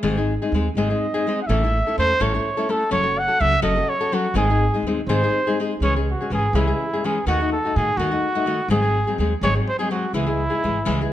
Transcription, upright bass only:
0.03 0.35 G#1 medium
0.52 0.67 D#2 medium
0.75 0.93 G#1 medium
1.49 1.81 A1 medium
1.98 2.12 E2 medium
2.20 2.37 A1 medium
2.91 3.23 F#1 medium
3.41 3.55 C#2 medium
3.62 3.80 F#1 medium
4.34 4.67 G#1 medium
4.83 4.98 D#2 medium
5.07 5.25 G#1 medium
5.80 6.13 C#2 medium
6.30 6.46 G#1 medium
6.53 6.71 C#2 medium
7.26 7.58 D#2 medium
7.76 7.90 A2 medium
7.97 8.14 D#2 medium
8.68 9.00 G#1 medium
9.18 9.33 D#2 medium
9.41 9.58 G#1 medium
10.13 10.46 C#2 medium
10.64 10.79 G#1 medium
10.87 11.05 C#2 medium

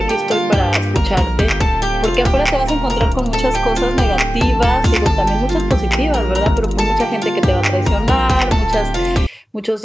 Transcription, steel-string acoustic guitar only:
0.09 0.30 G4 medium
0.09 0.30 G5 medium
0.31 0.52 F4 medium
0.31 0.51 F5 medium
0.52 0.93 G4 medium
0.52 0.93 G5 medium
0.95 1.16 A#4 medium
0.95 1.16 A#5 medium
1.17 1.38 A#4 medium
1.17 1.38 A#5 medium
1.39 1.60 G4 medium
1.39 1.59 G5 medium
1.60 1.81 A4 medium
1.60 1.81 A5 loud
1.82 2.03 G4 medium
1.82 2.02 G5 medium
2.04 2.24 F4 medium
2.04 2.24 F5 medium
2.25 2.66 G4 medium
2.25 2.66 G5 medium
2.68 2.89 A#4 medium
2.68 2.89 A#5 medium
2.90 3.11 A#4 medium
2.90 3.10 A#5 medium
3.33 3.54 A4 medium
3.33 3.53 A5 loud
3.55 3.76 G4 medium
3.55 3.75 G5 medium
3.76 3.97 F4 medium
3.76 3.97 F5 loud
3.98 4.39 G4 medium
3.98 4.38 G5 medium
4.41 4.62 A4 medium
4.41 4.61 A5 medium
4.63 4.83 A4 medium
4.63 4.83 A5 medium
4.84 5.05 F4 medium
4.84 5.05 F5 medium
5.06 5.27 A4 medium
5.06 5.26 A5 loud
5.27 5.48 G4 medium
5.27 5.48 G5 medium
5.49 5.70 F4 medium
5.49 5.69 F5 medium
5.71 6.12 G4 medium
5.71 6.11 G5 medium
6.14 6.35 A#4 medium
6.14 6.34 A#5 medium
6.35 6.56 A#4 medium
6.35 6.56 A#5 medium
6.79 6.99 A4 medium
6.79 6.99 A5 loud
7.00 7.21 G4 medium
7.00 7.20 G5 medium
7.22 7.42 F4 medium
7.22 7.42 F5 medium
7.43 7.84 G4 medium
7.43 7.84 G5 medium
7.86 8.07 A#4 medium
7.86 8.07 A#5 medium
8.08 8.29 A#4 medium
8.08 8.28 A#5 medium
8.30 8.50 G4 medium
8.30 8.50 G5 medium
8.51 8.72 A4 medium
8.51 8.71 A5 medium
8.73 8.93 G4 medium
8.73 8.93 G5 medium
8.94 9.15 F4 medium
8.94 9.15 F5 medium
9.16 9.27 G4 medium
9.16 9.27 G5 medium

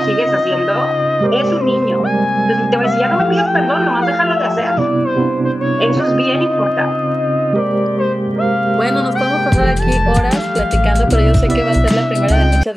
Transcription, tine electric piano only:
0.00 1.00 C#3 medium
0.00 1.01 C4 medium
0.00 1.02 F4 medium
0.00 1.03 D#5 medium
1.20 1.91 G#3 medium
1.20 1.92 G4 medium
1.20 1.92 A#4 medium
1.25 1.93 C5 medium
2.00 3.05 G3 medium
2.00 3.05 G#3 medium
2.00 3.07 A#4 medium
2.05 3.07 D5 medium
3.18 4.55 F3 medium
3.18 4.56 E4 medium
3.18 4.57 G4 medium
3.23 4.58 A4 medium
4.77 5.12 C3 medium
4.77 5.13 B3 medium
4.77 5.14 E4 medium
4.82 5.15 D5 medium
5.16 5.96 C3 medium
5.16 5.96 B3 medium
5.16 5.97 E4 medium
5.21 5.98 D4 medium
5.96 7.32 C#3 medium
5.96 7.33 C4 medium
5.96 7.33 F4 medium
6.00 7.34 D#5 medium
7.53 8.23 G#3 medium
7.53 8.23 G4 medium
7.53 8.24 A#4 medium
7.58 8.25 C5 medium
8.33 9.37 G#3 medium
8.33 9.37 G4 medium
8.33 9.39 A#4 medium
8.38 9.39 C5 medium
9.51 10.88 E3 medium
9.51 10.87 F3 medium
9.51 10.89 G4 medium
9.56 9.62 G#4 medium
9.62 10.93 A4 medium
11.07 11.43 C3 medium
11.07 11.44 B3 medium
11.07 11.45 E4 medium
11.12 11.45 D5 medium
11.46 12.27 C3 medium
11.46 12.28 B3 medium
11.46 12.28 E4 medium
11.51 12.29 D5 medium
12.26 12.63 C#3 medium
12.26 12.63 C4 medium
12.26 12.37 D#4 medium
12.31 12.63 D#5 medium
12.36 12.63 F4 medium

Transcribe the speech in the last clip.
sigues haciendo, es un niño. Entonces te va a decir, ya no me pidas perdón, nomás déjalo de hacer. Eso es bien importante. Bueno, nos podemos pasar aquí horas platicando, pero yo sé que va a ser la primera de muchas